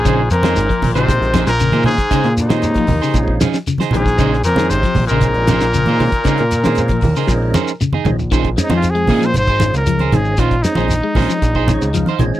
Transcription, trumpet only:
X:1
M:4/4
L:1/16
Q:1/4=116
K:Bbm
V:1 name="Trumpet"
A2 B4- B c4 B3 A2- | A2 E8 z4 A2- | A2 B2 c3 B8- B- | B12 z4 |
z2 E F A3 c c3 B3 A2 | F2 E12 z2 |]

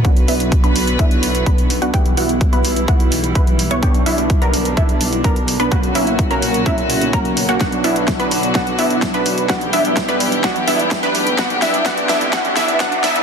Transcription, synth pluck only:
X:1
M:4/4
L:1/16
Q:1/4=127
K:Bm
V:1 name="Synth pluck"
f2 e3 b3 e4 b3 f | g2 f3 b3 f4 b3 c' | g2 e3 ^a3 e4 a3 b | f2 e3 ^a3 e4 a3 f |
f2 e3 b3 f2 e3 b3 | f2 e3 b3 f2 e3 b3 | f2 e2 f2 e2 f2 e2 f2 e2 |]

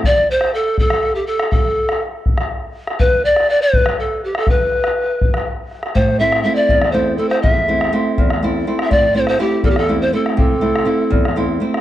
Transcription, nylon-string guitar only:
X:1
M:6/8
L:1/8
Q:3/8=81
K:Am
V:1 name="Nylon-string guitar"
z6 | z6 | z6 | z6 |
A,, [A,CE] [A,CE] E,, [A,CE] [A,CE] | E,, [A,CE] [A,CE] E,, [A,CE] [A,CE] | A,, [A,CE] [A,CE] E,, [A,CE] [A,CE] | C, [A,CE] [A,CE] E,, [A,CE] [A,CE] |]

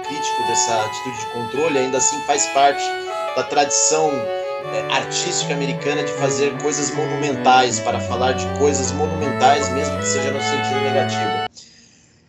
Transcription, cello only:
X:1
M:6/8
L:1/16
Q:3/8=52
K:D
V:1 name="Cello" clef=bass
z12 | z12 | D,4 E,2 D,2 C, B,, D,2 | C,2 B,,2 A,, G,, F,,6 |
A,,2 F,,2 ^G,,2 A,,6 |]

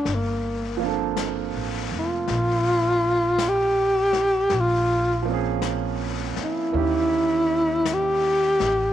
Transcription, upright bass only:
X:1
M:4/4
L:1/8
Q:"Swing" 1/4=54
K:Gdor
V:1 name="Upright bass" clef=bass
G,,,2- (3G,,, A,,, F,,, B,,,4 | B,,,3 z _E,,3 A,,, |]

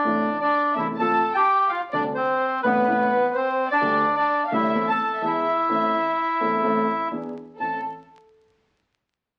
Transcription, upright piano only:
X:1
M:4/4
L:1/8
Q:1/4=128
K:Am
V:1 name="Upright piano" clef=bass
[A,,,A,,C,E,A,E] z2 [E,,,E,,C,E,A,E] [F,,C,F,A,F] z3 | [D,,C,D,G,A,D] z2 [A,,,A,,C,G,A,D] [A,,,A,,C,A,B,E] z3 | [D,,D,G,A,G] z2 [A,,,A,,D,G,A,G] [E,,E,A,CA] z [E,,E,^G,B,^G] z | [A,,,A,,E,A,CA] z2 [E,,,E,,E,A,CA] [A,,,A,,E,A,CA] z [E,,E,B,D^G] z |
[A,,,CEA] z6 z |]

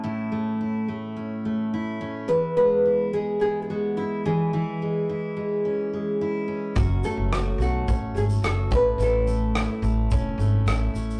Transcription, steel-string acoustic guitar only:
X:1
M:4/4
L:1/8
Q:1/4=107
K:Alyd
V:1 name="Steel-string acoustic guitar"
[A,,E] A, E A, C A, E C | [E,,E] G, E G, B, G, E E, | [E,E] G, E G, C G, E C | [F,,F] A, F A, C A, F A,, |
[A,,E] A, E A, C A, E C |]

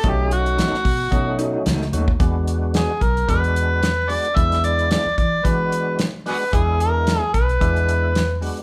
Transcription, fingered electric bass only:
X:1
M:4/4
L:1/16
Q:"Swing 16ths" 1/4=111
K:Emix
V:1 name="Fingered electric bass" clef=bass
B,,,4- B,,, z B,,2 B,,4 C,,2 ^D,,2 | E,,6 B,,,2 E,,8 | E,,4- E,, z E,2 E,8 | E,,6 B,,,2 E,,8 |]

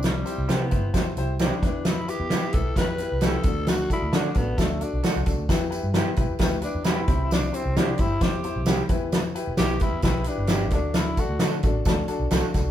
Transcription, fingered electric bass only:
X:1
M:4/4
L:1/16
Q:1/4=132
K:Em
V:1 name="Fingered electric bass" clef=bass
C,,3 C,, C,2 G,,,2 E,,2 C,,4 E,,2- | E,,3 E,, E,2 B,,,2 E,,3 C,,3 D,,2- | D,,3 D,, D,2 A,,,2 D,,3 B,,, z C,, C,, D,, | E,,3 G,,2 z B,, E,, D,,3 E,,3 C,,2- |
C,,3 C,, C,2 G,,,2 E,,3 C,,3 E,,2- | E,,3 E,,, B,,,3 E,, B,,,3 G,,,3 D,,2- | D,,3 D,, D,2 A,,,2 D,,2 z B,,, C,, z C,,2 |]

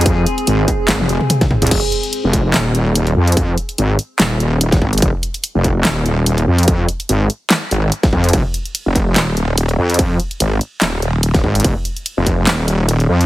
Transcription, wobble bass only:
X:1
M:4/4
L:1/16
Q:"Swing 16ths" 1/4=145
K:Fm
V:1 name="Wobble bass" clef=bass
F,,2 z2 A,,,2 z2 A,,, F,,,2 z4 C,, | F,,, z4 F,,,3 E,,,6 F,,2- | F,,2 z2 A,,,2 z2 E,,,6 A,,,2 | F,,, z4 F,,,3 E,,,6 F,,2- |
F,,2 z2 A,,,2 z4 A,,,2 z2 F,,2 | F,,, z4 F,,,3 E,,,6 F,,2- | F,,2 z2 A,,,2 z2 E,,,6 A,,,2 | F,,, z4 F,,,3 E,,,6 F,,2 |]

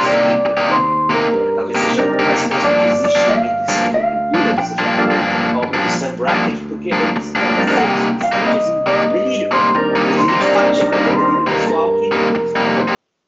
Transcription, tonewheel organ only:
X:1
M:4/4
L:1/8
Q:"Swing" 1/4=93
K:Cdor
V:1 name="Tonewheel organ"
z6 [G,CDEB] z | z6 z [G,B,DFA] | z6 z [G,CDEB] | z6 [G,CDEB] z |
[G,CDEB]3 z4 z |]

